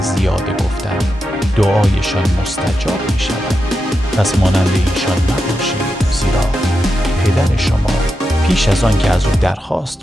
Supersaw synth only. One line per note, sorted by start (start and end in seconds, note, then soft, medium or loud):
0.00 0.15 C4 medium
0.00 0.15 D#4 medium
0.00 0.15 F4 medium
0.00 0.15 G#4 medium
0.00 0.15 G5 medium
0.38 0.48 C4 medium
0.38 0.48 D#4 medium
0.38 0.48 F4 medium
0.38 0.48 G#4 medium
0.38 0.48 D#5 loud
0.49 0.67 C4 medium
0.49 0.67 D#4 medium
0.49 0.67 F4 medium
0.49 0.67 G#4 medium
0.49 0.67 D#5 medium
0.70 0.80 C4 medium
0.70 0.80 D#4 medium
0.70 0.80 F4 medium
0.70 0.80 G#4 medium
0.70 0.80 F5 loud
0.91 0.99 C4 medium
0.91 0.99 D#4 medium
0.91 0.99 F4 medium
0.91 0.99 G#4 medium
0.91 0.99 D#5 loud
1.21 1.30 C#4 medium
1.21 1.30 D#4 medium
1.21 1.30 G4 medium
1.21 1.30 A#4 medium
1.21 1.30 C#5 medium
1.32 1.42 C#4 medium
1.32 1.42 D#4 medium
1.32 1.42 G4 medium
1.32 1.42 A#4 medium
1.32 1.42 F5 medium
1.53 1.62 C#4 medium
1.53 1.62 D#4 medium
1.53 1.62 G4 medium
1.53 1.62 A#4 medium
1.53 1.62 C#5 loud
1.63 1.81 C#4 medium
1.63 1.82 D#4 medium
1.63 1.82 G4 medium
1.63 1.81 A#4 medium
1.63 1.81 G5 medium
2.05 2.14 C#4 medium
2.05 2.14 D#4 medium
2.05 2.14 G4 medium
2.05 2.14 A#4 medium
2.05 2.14 D#5 loud
2.16 2.34 C#4 medium
2.16 2.34 D#4 medium
2.16 2.34 G4 medium
2.16 2.34 A#4 medium
2.16 2.34 D#5 medium
2.37 2.46 C#4 medium
2.37 2.46 D#4 medium
2.37 2.46 G4 medium
2.37 2.46 A#4 medium
2.37 2.46 F5 loud
2.58 2.66 C#4 medium
2.58 2.66 D#4 medium
2.58 2.66 G4 medium
2.58 2.66 A#4 medium
2.58 2.66 D#5 loud
2.67 2.78 D#4 medium
2.67 2.78 G4 medium
2.67 2.78 G#4 medium
2.67 2.78 D#5 medium
2.88 2.97 C4 medium
2.88 2.97 D#4 medium
2.88 2.97 G4 medium
2.88 2.97 G#4 medium
2.88 2.97 C5 medium
2.99 3.09 C4 medium
2.99 3.09 D#4 medium
2.99 3.09 G4 medium
2.99 3.09 G#4 medium
2.99 3.09 F5 loud
3.20 3.28 C4 medium
3.20 3.28 D#4 medium
3.20 3.28 G4 medium
3.20 3.28 G#4 medium
3.20 3.28 C5 loud
3.30 3.48 C4 medium
3.30 3.48 D#4 medium
3.30 3.48 G4 medium
3.30 3.48 G#4 medium
3.30 3.48 G5 medium
3.50 3.69 C4 medium
3.50 3.69 D#4 medium
3.50 3.69 G4 medium
3.50 3.69 G#4 medium
3.50 3.69 D#5 loud
3.71 3.81 C4 medium
3.71 3.81 D#4 medium
3.71 3.81 G4 medium
3.71 3.81 G#4 medium
3.71 3.81 D#5 loud
3.83 4.01 C4 medium
3.83 4.01 D#4 medium
3.83 4.01 G4 medium
3.83 4.01 G#4 medium
3.83 4.01 D#5 medium
4.03 4.13 C4 loud
4.03 4.13 D#4 medium
4.03 4.13 G4 medium
4.03 4.13 G#4 medium
4.03 4.13 F5 loud
4.24 4.32 C4 loud
4.24 4.32 D#4 medium
4.24 4.32 G4 medium
4.24 4.32 G#4 medium
4.24 4.32 D#5 loud
4.34 4.45 C#4 medium
4.34 4.45 F4 medium
4.34 4.45 C5 medium
4.34 4.45 F5 medium
4.55 4.63 C#4 medium
4.55 4.63 F4 medium
4.55 4.63 G#4 medium
4.55 4.63 C5 medium
4.55 4.63 D#5 medium
4.66 4.76 C#4 medium
4.66 4.76 F4 medium
4.66 4.76 G#4 medium
4.66 4.76 C5 medium
4.66 4.76 G#5 medium
4.87 4.95 C#4 medium
4.87 4.95 F4 medium
4.87 4.95 G#4 medium
4.87 4.95 C5 medium
4.87 4.95 D#5 loud
4.96 5.15 C#4 medium
4.96 5.15 F4 medium
4.96 5.15 G#4 medium
4.96 5.15 C5 medium
4.96 5.15 A#5 medium
5.17 5.36 C#4 medium
5.17 5.36 G#4 medium
5.38 5.49 C#4 medium
5.38 5.49 F4 medium
5.38 5.49 G#4 medium
5.38 5.49 C5 medium
5.38 5.49 A#5 loud
5.59 5.70 C#4 loud
5.59 5.70 F4 medium
5.59 5.70 G#4 medium
5.59 5.70 C5 medium
5.59 5.70 F5 loud
5.80 5.91 C#4 medium
5.80 5.91 F4 medium
5.80 5.91 G#4 medium
5.80 5.91 C5 medium
5.80 5.91 G#5 loud
6.00 6.12 C4 medium
6.00 6.12 D#4 medium
6.00 6.12 F4 medium
6.00 6.12 G#4 medium
6.00 6.12 D#5 loud
6.21 6.30 C4 medium
6.21 6.30 D#4 medium
6.21 6.30 F4 medium
6.21 6.30 G#4 medium
6.21 6.30 C5 medium
6.33 6.42 C4 medium
6.33 6.42 D#4 medium
6.33 6.42 F4 medium
6.33 6.42 G#4 medium
6.33 6.42 F5 medium
6.54 6.62 C4 medium
6.54 6.62 D#4 medium
6.54 6.62 F4 medium
6.54 6.62 G#4 medium
6.54 6.62 C5 loud
6.63 6.82 C4 medium
6.63 6.82 D#4 medium
6.63 6.82 F4 medium
6.63 6.82 G#4 medium
6.63 6.82 G5 medium
6.84 7.02 C4 medium
6.84 7.02 D#4 medium
6.84 7.02 F4 medium
6.84 7.02 G#4 medium
6.84 7.02 D#5 loud
7.05 7.14 C4 medium
7.05 7.14 D#4 medium
7.05 7.14 F4 medium
7.05 7.14 G#4 medium
7.05 7.14 D#5 loud
7.16 7.34 C4 medium
7.16 7.34 D#4 medium
7.16 7.34 F4 medium
7.16 7.34 G#4 medium
7.16 7.34 D#5 medium
7.37 7.47 C4 loud
7.37 7.47 D#4 medium
7.37 7.47 F4 medium
7.37 7.47 G#4 medium
7.37 7.47 F5 loud
7.58 7.66 C4 loud
7.58 7.66 D#4 medium
7.58 7.66 F4 medium
7.58 7.66 G#4 medium
7.58 7.66 D#5 loud
7.67 7.79 C#4 medium
7.67 7.79 D#4 medium
7.67 7.79 G4 medium
7.67 7.79 A#4 medium
7.67 7.79 D#5 loud
7.88 7.97 C#4 medium
7.88 7.97 D#4 medium
7.88 7.97 G4 medium
7.88 7.97 A#4 medium
7.88 7.97 C#5 medium
7.99 8.09 C#4 medium
7.99 8.09 D#4 medium
7.99 8.09 G4 medium
7.99 8.09 A#4 medium
7.99 8.09 F5 loud
8.20 8.28 C#4 medium
8.20 8.28 D#4 medium
8.20 8.28 G4 medium
8.20 8.28 A#4 medium
8.20 8.28 C#5 loud
8.30 8.48 C#4 medium
8.30 8.48 D#4 medium
8.30 8.48 G4 medium
8.30 8.48 A#4 medium
8.30 8.48 G5 medium
8.51 8.69 C#4 medium
8.51 8.69 D#4 medium
8.51 8.69 G4 medium
8.51 8.69 A#4 medium
8.51 8.69 D#5 loud
8.71 8.81 C#4 medium
8.71 8.81 D#4 medium
8.71 8.81 G4 medium
8.71 8.81 A#4 medium
8.71 8.81 D#5 loud
8.83 9.01 C#4 medium
8.83 9.01 D#4 medium
8.83 9.01 G4 medium
8.83 9.01 A#4 medium
8.83 9.01 D#5 medium
9.03 9.13 C#4 medium
9.03 9.13 D#4 medium
9.03 9.13 G4 medium
9.03 9.13 A#4 medium
9.03 9.13 F5 loud
9.24 9.32 C#4 loud
9.24 9.32 D#4 medium
9.24 9.32 G4 medium
9.24 9.32 A#4 medium
9.24 9.32 D#5 loud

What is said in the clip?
زیاده گفتن. دعایشان مستجاب می شود. پس مانند ایشان مباشید زیرا پدر شما پیش از آن که از او درخواست